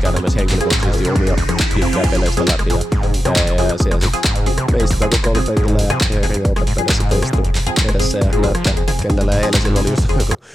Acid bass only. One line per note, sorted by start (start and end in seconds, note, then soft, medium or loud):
0.05 0.09 F2 medium
0.16 0.20 F2 medium
0.38 0.42 G#3 medium
0.49 0.56 G#2 medium
0.71 0.95 G#2 loud
0.93 1.00 F2 medium
1.05 1.14 C3 medium
1.15 1.22 F2 loud
1.27 1.33 F2 medium
1.38 1.44 F2 medium
1.49 1.58 F2 medium
1.71 1.77 F2 medium
1.82 1.88 F2 medium
1.93 2.02 F3 medium
2.04 2.10 F2 loud
2.15 2.21 F2 medium
2.26 2.29 F2 medium
2.37 2.41 F2 medium
2.59 2.63 G#3 medium
2.70 2.76 G#2 medium
2.92 3.15 G#2 loud
3.14 3.20 F2 medium
3.25 3.34 C3 medium
3.36 3.42 F2 loud
3.47 3.53 F2 medium
3.58 3.62 F2 medium
3.69 3.73 F2 medium
3.91 3.95 G#3 medium
4.02 4.08 G#2 medium
4.24 4.48 G#2 loud
4.46 4.53 F2 medium
4.58 4.67 C3 medium
4.68 4.75 F2 loud
4.80 4.86 F2 medium
4.90 4.94 F2 medium
5.02 5.05 F2 medium
5.24 5.27 G#3 medium
5.35 5.41 G#2 medium
5.57 5.80 G#2 loud
5.79 5.85 F2 medium
5.90 5.99 C3 medium
6.01 6.07 F2 loud
6.12 6.18 F2 medium
6.23 6.27 F2 medium
6.34 6.38 F2 medium
6.56 6.60 G#3 medium
6.67 6.73 G#2 medium
6.89 7.13 G#2 loud
7.11 7.17 F2 medium
7.22 7.31 C3 medium
7.33 7.39 F2 loud
7.44 7.50 F2 medium
7.55 7.59 F2 medium
7.66 7.70 F2 medium
7.89 7.92 G#3 medium
7.99 8.06 G#2 medium
8.22 8.45 G#2 loud
8.44 8.50 F2 medium
8.55 8.64 F3 loud
8.66 8.78 D#2 medium
8.77 8.83 F2 medium
8.88 8.91 D#3 medium
8.99 9.02 F2 loud
9.21 9.24 G#3 medium
9.32 9.38 G#2 medium
9.54 9.77 G#2 loud
9.76 9.82 F2 medium
9.87 9.96 C3 medium
9.98 10.04 F2 loud
10.09 10.15 F2 medium
10.20 10.24 F2 medium
10.31 10.35 F2 medium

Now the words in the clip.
käydään myös henkilökohtaisesti omia klippejä peleistä läpi ja, ja, ja, ja siellä sitten me istutaan koko koulupenkillä ja, ja opettajana sitten istuu edessä ja näyttää kentällä. Ja eilen silloin oli just joku